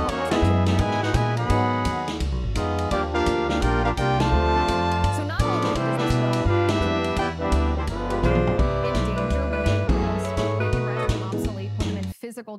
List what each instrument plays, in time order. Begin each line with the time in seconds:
0.08 upright bass E2, trumpet section A#3 D#4 F#4 C#5, trombone section C#4, kick, ride
0.29 trombone section E3 G#3 B3 E4 G#4, trumpet section B3 G#4 D#5 E5, snare, ride
0.42 upright bass F#2, hi-hat pedal
0.66 trombone section G#3 B3 E4, trumpet section B3 D#4 G#4 E5, snare, ride
0.78 upright bass G#2, trombone section B2 D#3 G#3, trumpet section E4 B4 D#5 G#5, kick, ride
0.91 snare
1.01 trumpet section D#4 G#4 B4 F#5, trombone section F#4, snare
1.14 upright bass A#2, trombone section B2 D#3 G#3, trumpet section E4 B4 D#5 G#5, kick, hi-hat pedal, ride
1.37 trombone section D#3 F#3 B3, trumpet section G#4 D#5 F#5 B5, ride
1.49 upright bass G#2, trombone section F#3 B3 D#4 G#4, kick, ride
1.85 upright bass D#2, kick, hi-hat pedal, ride
2.08 snare, ride
2.20 upright bass C#2, kick, ride
2.32 upright bass B1
2.44 upright bass G#1
2.55 upright bass F2, trombone section G#3 B3 D#4, trumpet section B3 F4 G#4 D#5, kick, hi-hat pedal, ride
2.78 ride
2.91 upright bass D#2, trombone section F3 G3 A#3 D4 F4 G4, trumpet section A#3 F4 G4 D5, kick, ride
3.13 trombone section A#3 D4 F4, trumpet section D4 G4 A#4 F5
3.26 upright bass D2, kick, hi-hat pedal, ride
3.48 trombone section A#3 D4 F4, trumpet section D4 G4 A#4 F5, snare
3.61 upright bass A#1, trombone section A#3 D4 G4, trumpet section F4 A#4 D5 G5, kick, ride
3.84 trombone section A#3 D4 F4, trumpet section D4 G4 A#4 F5
3.97 upright bass C2, trombone section A#3 D4 G4, trumpet section F4 A#4 D5 G5, kick, hi-hat pedal, ride
4.20 trombone section C3 F3 A3, trumpet section F4 C5 D5 A5, snare, ride
4.32 upright bass D2
4.54 trombone section F3 C4 D4 A4
4.68 upright bass F2, kick, hi-hat pedal, ride
4.91 ride
5.04 upright bass G2, kick, ride
5.39 upright bass A2, trombone section F3 B3 D4, trumpet section B3 F4 A4 D5, kick, hi-hat pedal, ride
5.52 snare
5.61 trombone section E3 C4 D4 C5, snare, ride
5.75 upright bass C3, trombone section E3 G3 C4, trumpet section G3 D4 E4 C5, kick, ride
5.98 trombone section G3 B3 E4, trumpet section D4 G4 B4 E5, snare
6.10 upright bass B2, kick, hi-hat pedal, ride
6.33 ride
6.45 upright bass G2, trumpet section D4 G4 B4 F5, trombone section F4, kick
6.68 trombone section G3 B3 E4, trumpet section D4 G4 B4 E5, snare, ride
6.80 upright bass F2, trombone section E3 C4 D4 B4, hi-hat pedal
7.04 ride
7.16 upright bass E2, trombone section B3 E4 G4, trumpet section E4 B4 D5 G5, kick, ride
7.39 trombone section C3 E3 G3 B3 D4 E4 B4, trumpet section D4 G4 B4 E5
7.52 upright bass D2, kick, hi-hat pedal, ride
7.76 trombone section E3 G3 C4, trumpet section G3 D4 E4 C5
7.87 upright bass G1, trombone section D3 F3 B3, trumpet section G#3 D4 F4 B4, kick, ride
8.10 trombone section G#3 F4 G4 B4, ride
8.23 upright bass B1, saxophone section G#3 D4 F4 C5, hi-hat pedal, mid tom
8.35 mid tom
8.47 floor tom
8.58 upright bass C2, saxophone section B3 E4 G4 D5, kick, crash
8.82 trumpet section B4 C5 D5 E5
8.94 upright bass B1, kick, snare, hi-hat pedal, ride
9.16 saxophone section G3 D4 E4 B4, ride
9.30 upright bass D2, kick, ride
9.51 saxophone section G3 D4 E4 B4
9.66 upright bass G2, kick, snare, hi-hat pedal, ride
9.87 saxophone section E3 C#4 G#4 A4, grand piano F#3 A3 B3 E4 G#4, muted upright bass stroke, kick, crash
10.00 upright bass F#2, trumpet section G#4 A4 B4 E5
10.23 saxophone section A3 E4 G#4 C#5, ride
10.37 upright bass G#2, saxophone section A3 E4 G#4 C#5, kick, snare, hi-hat pedal, ride
10.59 saxophone section A3 D#4 F#4 B4
10.72 upright bass B2, kick, ride
10.95 trumpet section A4 B4 C#5 D#5
11.08 upright bass A2, kick, snare, hi-hat pedal, ride
11.32 grand piano E3 G#3 B3 D#4 G#4, ride
11.44 upright bass G#2, kick, ride
11.80 upright bass F#2, kick, snare, hi-hat pedal, ride
12.03 ride